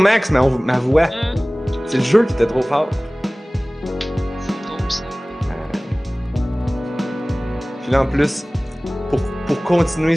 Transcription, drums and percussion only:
0.11 closed hi-hat
0.29 kick
0.41 kick, closed hi-hat
0.74 snare, closed hi-hat
0.92 kick
1.05 closed hi-hat
1.23 kick
1.36 kick, closed hi-hat
1.67 kick, closed hi-hat
1.99 snare, closed hi-hat
2.29 kick, closed hi-hat
2.62 closed hi-hat
2.91 kick, closed hi-hat
3.24 snare, closed hi-hat
3.54 kick, snare, closed hi-hat
3.86 closed hi-hat
4.17 kick, closed hi-hat
4.49 snare, closed hi-hat
4.79 kick, closed hi-hat
5.11 closed hi-hat
5.41 kick, closed hi-hat
5.74 snare, closed hi-hat
5.92 kick
6.05 closed hi-hat
6.36 kick, closed hi-hat
6.67 kick, closed hi-hat
6.99 snare, closed hi-hat
7.29 kick, closed hi-hat
7.61 closed hi-hat
7.91 kick, closed hi-hat
8.24 snare, closed hi-hat
8.54 kick, snare, closed hi-hat
8.86 closed hi-hat
9.17 kick, closed hi-hat
9.49 snare, closed hi-hat
9.79 kick, closed hi-hat

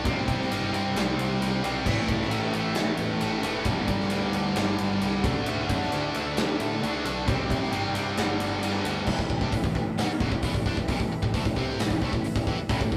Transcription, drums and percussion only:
0.05 kick, ride
0.28 kick, ride
0.42 snare
0.51 ride
0.74 ride
0.96 snare, ride
1.19 ride
1.42 ride
1.64 ride
1.86 kick, crash
2.08 kick, ride
2.22 snare
2.31 ride
2.53 ride
2.75 snare, ride
2.97 ride
3.21 ride
3.43 ride
3.65 kick, ride
3.88 kick, ride
4.00 snare
4.10 ride
4.33 ride
4.56 snare, ride
4.78 ride
5.01 ride
5.24 kick, ride
5.46 ride
5.69 kick, ride
5.82 snare
5.92 ride
6.14 ride
6.37 snare, ride
6.60 ride
6.83 ride
7.05 ride
7.28 kick, ride
7.50 kick, ride
7.63 snare
7.72 ride
7.95 ride
8.17 snare, ride
8.40 ride
8.63 ride
8.85 ride
9.06 kick, crash
9.19 kick
9.30 kick
9.41 kick
9.52 kick, open hi-hat
9.64 kick
9.75 kick
9.98 snare, open hi-hat
10.20 kick
10.32 kick
10.42 kick, open hi-hat
10.54 kick
10.66 kick, snare
10.77 kick
10.88 kick, open hi-hat
11.00 kick
11.23 kick
11.34 kick, open hi-hat
11.45 kick
11.57 kick
11.79 snare, open hi-hat
11.90 kick
12.02 kick
12.13 kick
12.24 open hi-hat
12.36 kick
12.47 kick
12.69 kick, open hi-hat
12.81 kick
12.92 kick

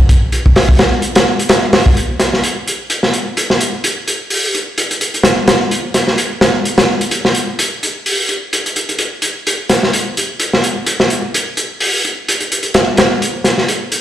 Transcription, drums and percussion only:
0.09 kick, closed hi-hat
0.32 closed hi-hat
0.46 kick
0.56 snare, open hi-hat
0.69 kick
0.79 snare, closed hi-hat
1.02 closed hi-hat
1.15 snare, closed hi-hat
1.39 closed hi-hat
1.49 snare, closed hi-hat
1.73 snare, open hi-hat
1.86 kick
1.97 closed hi-hat
2.20 snare, closed hi-hat
2.34 snare
2.44 closed hi-hat
2.68 closed hi-hat
2.90 closed hi-hat
3.03 snare
3.13 closed hi-hat
3.37 closed hi-hat
3.50 snare
3.60 closed hi-hat
3.84 closed hi-hat
4.08 closed hi-hat
4.30 open hi-hat
4.55 closed hi-hat
4.78 closed hi-hat
4.91 closed hi-hat
5.01 closed hi-hat
5.14 closed hi-hat
5.24 snare, closed hi-hat
5.48 snare, closed hi-hat
5.71 closed hi-hat
5.94 snare, closed hi-hat
6.07 snare
6.18 closed hi-hat
6.41 snare, closed hi-hat
6.65 closed hi-hat
6.78 snare, closed hi-hat
7.01 closed hi-hat
7.11 closed hi-hat
7.25 snare
7.35 closed hi-hat
7.59 closed hi-hat
7.83 closed hi-hat
8.06 open hi-hat
8.29 closed hi-hat
8.53 closed hi-hat
8.66 closed hi-hat
8.76 closed hi-hat
8.89 closed hi-hat
8.99 closed hi-hat
9.22 closed hi-hat
9.47 closed hi-hat
9.69 snare, closed hi-hat
9.83 snare
9.93 closed hi-hat
10.17 closed hi-hat
10.40 closed hi-hat
10.53 snare
10.64 closed hi-hat
10.86 closed hi-hat
11.00 snare
11.10 closed hi-hat
11.34 closed hi-hat
11.57 closed hi-hat
11.80 open hi-hat
12.05 closed hi-hat
12.29 closed hi-hat
12.40 closed hi-hat
12.52 closed hi-hat
12.63 closed hi-hat
12.74 snare, closed hi-hat
12.97 snare, closed hi-hat
13.22 closed hi-hat
13.44 snare, closed hi-hat
13.58 snare
13.68 closed hi-hat
13.92 closed hi-hat

